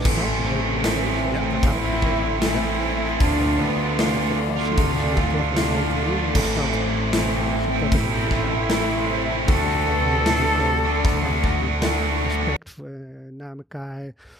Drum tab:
CC |x-------|--------|x-------|--------|
HH |--o-o-o-|o-o-o-o-|--o-o-o-|o-o-o-o-|
SD |--o---o-|--o--oo-|--o--oo-|--o---o-|
BD |o---oo--|o---oo--|o---oo--|o---oo--|